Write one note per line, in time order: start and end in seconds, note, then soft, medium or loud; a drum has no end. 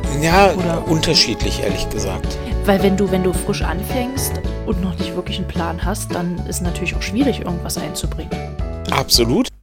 0.03 0.24 A1 loud
0.03 0.83 A2 medium
0.03 2.22 A3 medium
0.03 0.22 A3 loud
0.03 4.40 C#4 medium
0.03 0.23 E4 loud
0.03 0.23 G#4 loud
0.03 1.12 A4 medium
0.03 2.21 C#5 medium
0.03 0.23 C#5 loud
0.03 1.12 A5 loud
0.03 kick loud
0.03 snare loud
0.03 closed hi-hat medium
0.03 tambourine loud
0.31 0.52 E2 medium
0.31 0.49 A3 medium
0.31 0.50 E4 medium
0.31 0.50 G#4 medium
0.31 0.50 E5 medium
0.31 kick medium
0.31 closed hi-hat medium
0.31 tambourine medium
0.45 closed hi-hat soft
0.58 0.79 A1 loud
0.58 0.77 A3 loud
0.58 0.77 E4 medium
0.58 0.71 G#4 medium
0.58 0.77 G#4 medium
0.58 0.78 C#5 loud
0.58 0.72 C#5 loud
0.58 0.72 E5 medium
0.58 snare loud
0.58 closed hi-hat medium
0.58 tambourine loud
0.86 1.07 G#1 loud
0.86 1.05 A3 loud
0.86 1.05 E4 loud
0.86 1.05 G#4 loud
0.86 1.05 C#5 loud
0.86 closed hi-hat medium
0.86 tambourine medium
1.13 1.32 A3 medium
1.13 1.33 E4 medium
1.13 2.22 G#4 medium
1.13 1.33 G#4 medium
1.13 1.33 C#5 loud
1.13 2.22 G#5 loud
1.13 snare loud
1.13 closed hi-hat medium
1.13 tambourine loud
1.28 muted fingered electric bass stroke medium
1.41 1.62 B1 loud
1.41 1.60 A3 medium
1.41 1.60 E4 medium
1.41 1.60 G#4 medium
1.41 1.60 C#5 loud
1.41 kick medium
1.41 closed hi-hat medium
1.41 tambourine medium
1.56 snare soft
1.68 1.89 A1 medium
1.68 1.88 A3 medium
1.68 1.88 E4 medium
1.68 1.81 G#4 medium
1.68 1.88 G#4 medium
1.68 1.81 C#5 medium
1.68 1.88 C#5 medium
1.68 1.82 E5 loud
1.68 snare loud
1.68 closed hi-hat medium
1.68 tambourine loud
1.95 2.17 C#2 medium
1.95 2.15 A3 loud
1.95 2.15 E4 loud
1.95 2.15 G#4 loud
1.95 2.15 C#5 loud
1.95 closed hi-hat medium
1.95 tambourine soft
2.09 closed hi-hat medium
2.23 2.44 D2 loud
2.23 4.42 D3 medium
2.23 3.03 D3 medium
2.23 2.42 A3 loud
2.23 2.43 D4 loud
2.23 4.42 F#4 medium
2.23 3.86 F#4 medium
2.23 2.43 F#4 loud
2.23 2.43 C#5 loud
2.23 3.86 F#5 loud
2.23 kick loud
2.23 snare loud
2.23 closed hi-hat medium
2.23 tambourine loud
2.51 2.72 A1 medium
2.51 2.70 A3 medium
2.51 2.70 D4 medium
2.51 2.70 F#4 medium
2.51 2.70 C#5 loud
2.51 kick medium
2.51 closed hi-hat medium
2.51 tambourine medium
2.66 closed hi-hat medium
2.79 3.00 C#2 loud
2.79 2.97 A3 loud
2.79 2.98 D4 medium
2.79 2.98 F#4 medium
2.79 2.91 A4 medium
2.79 2.91 C#5 medium
2.79 2.98 C#5 loud
2.79 2.92 F#5 medium
2.79 snare loud
2.79 closed hi-hat medium
2.79 tambourine loud
3.06 3.28 D2 medium
3.06 3.25 A3 loud
3.06 3.25 D4 medium
3.06 3.25 F#4 loud
3.06 3.25 C#5 loud
3.06 closed hi-hat medium
3.06 tambourine medium
3.33 3.53 A3 medium
3.33 3.53 D4 medium
3.33 3.53 F#4 medium
3.33 3.53 C#5 medium
3.33 kick medium
3.33 snare loud
3.33 closed hi-hat medium
3.33 tambourine loud
3.48 3.58 D3 medium
3.61 3.72 E2 medium
3.61 3.80 A3 medium
3.61 3.80 D4 medium
3.61 3.80 F#4 medium
3.61 3.80 C#5 medium
3.61 kick medium
3.61 closed hi-hat medium
3.61 tambourine medium
3.75 3.86 D2 medium
3.75 snare soft
3.89 4.00 C#2 medium
3.89 4.07 A3 medium
3.89 4.08 D4 medium
3.89 4.08 F#4 medium
3.89 4.01 A4 medium
3.89 4.44 B4 medium
3.89 4.08 C#5 medium
3.89 4.02 C#5 medium
3.89 4.02 F#5 medium
3.89 4.43 B5 medium
3.89 snare medium
3.89 tambourine loud
4.16 4.28 D2 loud
4.16 4.35 A3 loud
4.16 4.35 D4 loud
4.16 4.35 F#4 loud
4.16 4.36 G#4 loud
4.16 mid tom medium
4.16 tambourine medium
4.31 4.41 E2 medium
4.31 floor tom medium
4.44 4.65 A1 medium
4.44 5.23 A2 medium
4.44 4.63 A3 loud
4.44 4.63 E4 loud
4.44 4.63 C#5 loud
4.44 kick loud
4.44 snare loud
4.44 closed hi-hat medium
4.44 tambourine medium
4.72 5.03 E2 medium
4.72 4.90 A3 medium
4.72 4.91 E4 medium
4.72 4.91 C#5 medium
4.72 kick medium
4.72 closed hi-hat medium
4.72 tambourine medium
5.00 5.18 A3 medium
5.00 5.12 E4 medium
5.00 5.18 E4 medium
5.00 5.12 A4 medium
5.00 5.19 C#5 medium
5.00 5.12 C#5 medium
5.00 snare loud
5.00 closed hi-hat medium
5.00 tambourine medium
5.26 5.37 C#2 medium
5.26 5.45 A3 medium
5.26 5.46 E4 medium
5.26 5.46 C#5 medium
5.26 closed hi-hat medium
5.26 tambourine medium
5.40 5.51 C#2 medium
5.54 5.75 E2 medium
5.54 5.73 A3 loud
5.54 5.74 E4 loud
5.54 5.74 C#5 loud
5.54 snare medium
5.54 closed hi-hat medium
5.54 tambourine medium
5.82 6.13 A2 medium
5.82 kick medium
5.82 closed hi-hat medium
5.82 tambourine soft
5.97 6.10 E5 soft
5.97 6.10 C#6 medium
5.97 snare soft
6.09 6.22 E4 medium
6.09 6.22 A4 medium
6.09 6.23 C#5 medium
6.09 6.23 B5 medium
6.09 snare loud
6.09 closed hi-hat medium
6.09 tambourine loud
6.25 6.38 C#5 medium
6.25 6.38 A5 medium
6.37 6.48 C#2 medium
6.37 6.52 A4 medium
6.37 6.51 F#5 medium
6.37 closed hi-hat medium
6.37 tambourine soft
6.51 6.62 C#2 medium
6.51 6.79 G#4 medium
6.51 6.79 E5 medium
6.65 6.96 D2 loud
6.65 7.45 D3 medium
6.65 6.84 A3 loud
6.65 6.84 F#4 medium
6.65 6.84 D5 loud
6.65 kick loud
6.65 snare loud
6.65 closed hi-hat medium
6.65 tambourine medium
6.92 7.11 A3 medium
6.92 7.12 F#4 medium
6.92 7.12 D5 medium
6.92 kick medium
6.92 closed hi-hat medium
6.92 tambourine medium
7.07 7.17 F#2 medium
7.20 7.41 D2 medium
7.20 7.39 A3 medium
7.20 7.39 F#4 medium
7.20 7.33 A4 medium
7.20 7.33 D5 medium
7.20 7.40 D5 medium
7.20 7.33 F#5 medium
7.20 snare loud
7.20 closed hi-hat medium
7.20 tambourine medium
7.48 7.69 C#2 medium
7.48 7.67 A3 medium
7.48 7.67 F#4 medium
7.48 7.67 D5 medium
7.48 closed hi-hat medium
7.48 tambourine soft
7.75 7.94 A3 loud
7.75 7.95 F#4 medium
7.75 7.95 D5 loud
7.75 snare loud
7.75 closed hi-hat medium
7.75 tambourine medium
7.91 muted fingered electric bass stroke soft
8.04 8.24 D2 medium
8.04 8.18 G#4 soft
8.04 8.17 E5 medium
8.04 kick medium
8.04 closed hi-hat medium
8.04 tambourine medium
8.18 8.32 A4 medium
8.18 8.31 F#5 medium
8.18 snare soft
8.31 8.52 D2 medium
8.31 8.46 G#4 medium
8.31 8.43 A4 medium
8.31 8.44 D5 medium
8.31 8.45 E5 medium
8.31 8.44 F#5 medium
8.31 snare loud
8.31 closed hi-hat medium
8.31 tambourine loud
8.47 8.73 F#4 medium
8.47 8.72 D5 medium
8.58 9.00 E2 medium
8.58 9.35 E3 medium
8.58 9.04 B3 medium
8.58 9.04 G#4 medium
8.58 9.04 E5 loud
8.58 kick medium
8.58 closed hi-hat medium
8.58 tambourine soft
8.73 closed hi-hat medium
8.87 snare loud
8.87 closed hi-hat medium
8.87 tambourine medium
9.14 9.35 B1 medium
9.14 9.33 B3 medium
9.14 9.33 G#4 medium
9.14 9.34 E5 medium
9.14 kick medium
9.14 closed hi-hat medium
9.14 tambourine medium
9.28 closed hi-hat soft